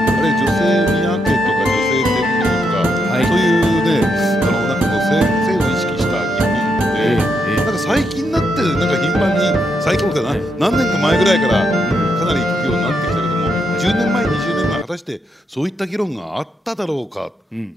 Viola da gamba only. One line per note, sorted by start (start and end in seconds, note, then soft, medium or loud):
0.00 0.47 A3 medium
0.47 0.84 G3 medium
0.86 1.05 G3 medium
1.25 1.35 A3 medium
1.44 1.50 B3 medium
1.58 1.65 D4 medium
1.64 2.03 C4 loud
2.04 2.26 B3 medium
2.24 2.46 A3 medium
2.44 2.66 F3 medium
2.64 2.85 E3 medium
2.83 3.04 F3 medium
3.02 3.23 G3 medium
3.21 3.61 A3 medium
3.61 4.02 A3 medium
4.00 4.42 G3 medium
4.41 4.59 F3 medium
4.60 4.82 F3 medium
4.80 5.00 G3 medium
5.01 5.22 G3 medium
5.21 5.50 A3 medium
5.60 5.96 F3 medium
6.00 6.36 F3 medium
6.39 6.47 A3 medium
6.45 6.53 G3 medium
6.52 6.80 A3 medium
6.79 6.98 G3 medium
6.98 7.19 E3 medium
7.18 7.96 D3 medium
8.36 8.54 E3 medium
8.55 8.73 E3 medium
8.75 9.11 F3 medium
9.13 9.34 G3 medium
9.32 9.53 F3 medium
9.52 10.12 D3 medium
10.71 10.91 F3 medium
10.90 11.10 G3 medium
11.11 11.47 A3 medium
11.51 11.69 G3 medium
11.70 11.88 F3 medium
11.89 12.26 E3 medium
12.30 12.66 F3 medium
12.69 12.90 F3 medium
12.89 13.10 D3 medium
13.08 13.47 E3 medium
13.47 13.65 F3 medium
13.67 13.88 F3 medium
13.87 14.24 G3 medium
14.25 14.61 D3 medium
14.64 14.82 D3 medium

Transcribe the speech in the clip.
あるいは女性宮家とか女性天皇とか、はい。そういうねあのなんかこう性性を意識した議論って、ええええ。なんか最近になってなんか頻繁に最近かな、ね。何年か前ぐらいからかなり聞くようになってきたけども、はい。10年前20年前果たしてそういった議論があっただろうか、